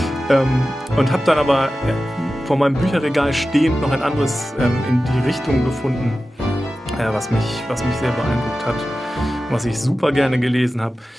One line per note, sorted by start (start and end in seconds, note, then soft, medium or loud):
0.00 0.17 E2 loud
0.00 0.16 D3 medium
0.00 0.17 E3 medium
0.00 0.17 G#3 medium
0.00 0.17 B3 medium
0.00 0.86 B3 medium
0.00 0.86 D4 medium
0.00 0.17 E4 medium
0.00 0.86 G#4 loud
0.00 0.85 G#5 loud
0.43 0.63 B1 medium
0.43 0.63 B2 medium
0.43 0.63 D3 soft
0.43 0.63 G#3 soft
0.43 0.63 B3 soft
0.43 0.63 E4 medium
0.89 1.08 A1 loud
0.89 1.09 A1 medium
0.89 1.09 A2 medium
0.89 1.09 C#3 medium
0.89 1.09 E3 medium
0.89 1.09 A3 medium
0.89 2.48 C#4 medium
0.89 2.48 E4 medium
0.89 1.09 E4 medium
0.89 2.48 A4 loud
0.89 2.47 A5 medium
1.34 1.54 E1 medium
1.34 1.55 E1 medium
1.34 1.55 E2 medium
1.34 1.54 C#3 medium
1.34 1.54 E3 soft
1.34 1.55 A3 soft
1.34 1.55 E4 medium
1.82 2.01 A1 loud
1.82 2.01 A1 medium
1.82 2.01 A2 medium
1.82 2.01 C#3 medium
1.82 2.01 E3 medium
1.82 2.01 A3 medium
1.82 2.01 E4 medium
2.28 2.47 E1 medium
2.28 2.48 E1 medium
2.28 2.48 E2 medium
2.28 2.47 C#3 medium
2.28 2.48 E3 soft
2.28 2.48 A3 soft
2.28 2.48 E4 medium
2.74 2.94 A1 loud
2.74 2.94 A1 medium
2.74 2.94 A2 medium
2.74 2.94 C#3 medium
2.74 2.94 E3 medium
2.74 3.64 E3 medium
2.74 2.94 A3 medium
2.74 3.23 A3 medium
2.74 2.94 C#4 medium
2.74 2.94 E4 medium
2.78 2.88 C#4 medium
2.78 2.88 C#5 medium
3.00 3.24 D4 medium
3.00 3.21 D5 medium
3.21 3.40 E1 medium
3.21 3.40 E2 medium
3.21 3.40 C#3 medium
3.21 3.40 E3 soft
3.21 3.40 A3 medium
3.21 3.40 A3 soft
3.21 3.40 C#4 soft
3.21 3.65 C#4 medium
3.21 3.40 E4 medium
3.25 3.66 A3 medium
3.25 3.66 E4 medium
3.25 3.66 E5 medium
3.67 3.86 D2 medium
3.67 3.86 D2 loud
3.67 3.86 D3 medium
3.67 3.86 F3 medium
3.67 3.86 A3 medium
3.67 3.87 A3 medium
3.67 4.56 A3 medium
3.67 3.86 D4 medium
3.67 4.56 D4 medium
3.67 3.86 F4 medium
3.67 3.87 F4 medium
3.67 4.06 F4 medium
3.67 4.06 F5 medium
4.08 4.13 G4 medium
4.08 4.13 G5 medium
4.12 4.32 A1 medium
4.12 4.32 A2 medium
4.12 4.31 D3 medium
4.12 4.32 F3 soft
4.12 4.32 A3 medium
4.12 4.32 A3 soft
4.12 4.32 D4 medium
4.12 4.32 F4 medium
4.12 4.35 F5 medium
4.16 4.36 F4 loud
4.36 4.48 G4 loud
4.36 4.46 G5 medium
4.58 4.77 G1 loud
4.58 4.77 G1 medium
4.58 4.77 G2 medium
4.58 4.77 D3 medium
4.58 4.77 G3 medium
4.58 4.77 B3 medium
4.58 4.78 B3 medium
4.58 4.77 D4 medium
4.58 5.47 D4 medium
4.58 4.77 G4 medium
4.58 4.78 G4 medium
4.58 4.83 A4 loud
4.58 4.80 A5 loud
4.81 4.93 G4 loud
4.81 4.92 G5 medium
5.03 5.23 D2 medium
5.03 5.23 D3 medium
5.03 5.23 G3 soft
5.03 5.48 G3 medium
5.03 5.23 B3 medium
5.03 5.23 B3 soft
5.03 6.15 B3 medium
5.03 5.23 D4 soft
5.03 6.15 E4 loud
5.03 5.23 G4 medium
5.03 6.13 E5 medium
5.48 5.68 D2 loud
5.48 5.68 D3 loud
5.48 5.68 A3 medium
5.48 5.68 C4 medium
5.48 5.68 D4 medium
5.48 5.68 F#4 medium
5.94 6.13 A1 medium
5.94 6.13 A2 medium
5.94 6.13 D3 medium
5.94 6.13 A3 soft
5.94 6.13 C4 soft
5.94 6.14 C4 medium
5.94 6.14 D4 medium
5.94 6.14 F#4 medium
6.39 6.59 G1 loud
6.39 6.59 G2 medium
6.39 6.59 D3 medium
6.39 6.59 G3 medium
6.39 6.59 A#3 medium
6.39 6.63 D4 medium
6.39 6.59 F4 medium
6.39 6.60 G4 medium
6.39 6.61 D5 medium
6.43 7.29 F3 medium
6.43 7.30 A#3 medium
6.62 6.75 E4 medium
6.62 6.73 E5 medium
6.86 7.05 D2 medium
6.86 7.05 D3 medium
6.86 7.05 G3 medium
6.86 7.05 A#3 medium
6.86 7.05 A#3 soft
6.86 7.05 F4 medium
6.86 7.06 F4 soft
6.86 6.97 F4 medium
6.86 7.06 G4 medium
6.86 6.96 F5 medium
7.08 7.31 G4 loud
7.08 7.30 G5 medium
7.31 7.51 A1 loud
7.31 7.51 A2 loud
7.31 7.51 C#3 medium
7.31 7.51 G3 medium
7.31 7.51 A3 medium
7.31 7.51 C#4 medium
7.31 8.21 C#4 medium
7.31 7.51 E4 medium
7.31 8.21 E4 medium
7.31 7.51 G4 medium
7.31 7.44 A4 loud
7.31 7.42 A5 medium
7.55 7.66 A#4 loud
7.55 7.65 A#5 medium
7.77 7.97 E1 medium
7.77 7.98 E1 medium
7.77 7.97 E2 medium
7.77 7.97 C#3 medium
7.77 7.97 G3 soft
7.77 7.97 A3 soft
7.77 7.97 A3 medium
7.77 7.98 C#4 medium
7.77 7.97 E4 medium
7.77 7.98 G4 medium
7.77 8.00 A4 loud
7.77 8.00 A5 medium
8.02 9.61 F3 medium
8.02 9.61 A3 medium
8.02 9.61 D4 loud
8.02 9.61 D5 medium
8.23 8.43 D2 loud
8.23 8.43 D2 medium
8.23 8.43 D3 loud
8.23 8.43 F3 medium
8.23 8.44 A3 medium
8.23 8.44 D4 medium
8.23 8.44 F4 medium
8.70 8.89 A1 medium
8.70 8.90 A1 medium
8.70 8.89 A2 medium
8.70 8.89 D3 medium
8.70 8.89 F3 soft
8.70 8.90 A3 medium
8.70 8.90 A3 soft
8.70 8.90 D4 soft
8.70 8.90 F4 medium
9.16 9.36 D2 loud
9.16 9.36 D2 medium
9.16 9.36 D3 medium
9.16 9.36 F3 medium
9.16 9.36 A3 medium
9.16 9.37 A3 medium
9.16 9.36 D4 medium
9.16 9.36 F4 medium
9.63 9.84 A1 medium
9.63 9.84 A2 medium
9.63 9.84 C#3 soft
9.63 9.84 G3 soft
9.63 9.84 A3 soft
9.63 9.84 A3 medium
9.63 9.84 C#4 medium
9.63 9.84 E4 medium
9.63 9.84 G4 medium
10.11 10.31 D2 medium
10.11 10.31 A3 medium
10.11 10.31 D4 medium
10.11 10.31 F#4 medium
10.11 10.34 F#4 medium
10.11 10.33 F#5 medium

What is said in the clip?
Ähm, und habe dann aber äh, vor meinem Bücherregal stehend noch ein anderes ähm, in die Richtung gefunden, äh, was, mich, was mich sehr beeindruckt hat was ich super gerne gelesen habe,